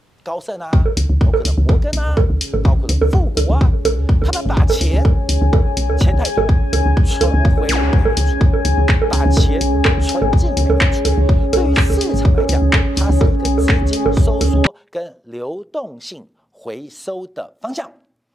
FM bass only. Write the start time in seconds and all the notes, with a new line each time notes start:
0.97 C#2
1.09 C#2
1.45 C#2
1.58 C#2
1.69 G#1
1.93 B1
2.06 C#2
2.29 C#2
2.54 G#1
2.89 C#2
3.01 C#2
3.37 C#2
3.50 C#2
3.85 B1
3.97 C#2
4.22 C#2
4.46 G#1
4.81 C#2
4.94 C#2
5.29 C#2
5.42 C#2
5.53 G#1
5.77 B1
5.89 C#2
6.13 C#2
6.37 G#1
6.73 C#2
6.86 C#2
7.21 C#2
7.34 C#2
7.45 G#1
7.69 B1
7.82 C#2
8.06 G#1
8.17 C#2
8.30 B1
8.65 C#2
8.77 C#2
9.13 C#2
9.25 C#2
9.61 B1
9.73 C#2
9.97 C#2
10.22 G#1
10.57 C#2
10.69 C#2
11.05 C#2
11.18 C#2
11.29 G#1
11.53 B1
11.66 C#2
11.90 C#2
12.14 G#1
12.49 C#2
12.62 C#2
12.97 C#2
13.10 C#2
13.21 G#1
13.45 B1
13.58 C#2
13.82 C#2
14.06 G#1
14.41 C#2
14.54 C#2